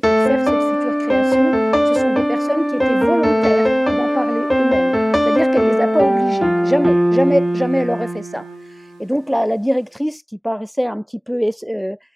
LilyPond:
\new Staff \with { instrumentName = "Grand piano" } { \time 4/4 \key d \minor \tempo 4 = 141 <a a'>8 <c' c''>8 <d' d''>4. <c' c''>8 <c' c''>8 <a a'>8 | <d' d''>8 <c' c''>8 <d' d''>4. <c' c''>8 <bes bes'>8 <a a'>8 | <a a'>8 <c' c''>8 <d' d''>4. <c' c''>8 <c' c''>8 <a a'>8 | <d' d''>8 <c' c''>8 <a a'>4 <g g'>4 <f f'>4 |
f2. r4 | r1 | }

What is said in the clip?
pour faire cette future création, ce sont des personnes qui étaient volontaires d'en parler eux-mêmes. C'est-à-dire qu'elle ne les a pas obligées. Jamais, jamais, jamais elle aurait fait ça. Et donc la, la directrice, qui paraissait un petit peu euh,